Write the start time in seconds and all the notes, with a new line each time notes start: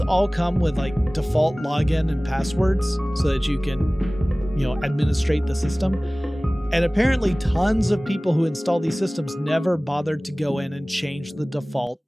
Already playing: G#1 G#3 F#4 G#4 C5 F#5 D#6
0.16 closed hi-hat
0.36 closed hi-hat
0.56 G#1 F#4, kick
0.76 G#3, snare, closed hi-hat
0.96 G#1 G#3, kick
1.07 cross-stick
1.17 G#4, closed hi-hat
1.27 C3
1.37 F#4, closed hi-hat
1.57 G#3 A#3 C#4 G#4 C5 F6, closed hi-hat
1.78 A#1, kick, closed hi-hat
1.98 closed hi-hat
2.18 C#4
2.39 A#3, snare, closed hi-hat
2.59 A#1 A#3, kick
2.79 G#4 D#6, closed hi-hat
2.99 C#4 C#6, closed hi-hat
3.06 closed hi-hat
3.13 closed hi-hat
3.20 F#1 F#3 A3 F#4 A4 D#5 D#6, kick, closed hi-hat
3.40 closed hi-hat
3.60 closed hi-hat
3.80 F#1 D#4, kick
4.01 F#3, snare, closed hi-hat
4.21 F#1 F#3, kick
4.31 cross-stick
4.41 F#4, closed hi-hat
4.61 D#4, closed hi-hat
4.82 C#3 C#4 F4 G#4 C5 C#5 F5 F6, closed hi-hat
5.02 C#2, kick, closed hi-hat
5.22 closed hi-hat
5.43 C#4
5.63 C#3, snare, closed hi-hat
5.84 C#3
5.93 cross-stick
6.03 F4, closed hi-hat
6.24 C#4, cross-stick, closed hi-hat
6.44 G#1 G#3 F#4 C5 F#5 D#6, kick, closed hi-hat
6.64 closed hi-hat
6.85 closed hi-hat
7.05 G#1 F#4, kick
7.25 G#3, snare, closed hi-hat
7.45 G#1 G#3, kick
7.55 cross-stick
7.66 G#4, closed hi-hat
7.76 C3
7.86 F#4, closed hi-hat
8.06 A#3 C#4 F6, closed hi-hat
8.27 closed hi-hat
8.47 closed hi-hat
8.67 C#4
8.87 A#3, snare, closed hi-hat
9.08 A#3
9.27 G#4 D#6, closed hi-hat
9.48 C#4 C#6, closed hi-hat
9.55 closed hi-hat
9.61 closed hi-hat
9.68 F#2 F#3 A3 F#4 A4 D#5
10.50 snare
11.30 C#3 G#3 C#4 F4 C5 F5 F6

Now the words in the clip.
all come with like default login and passwords so that you can, you know, administrate the system. And apparently, tons of people who install these systems never bothered to go in and change the default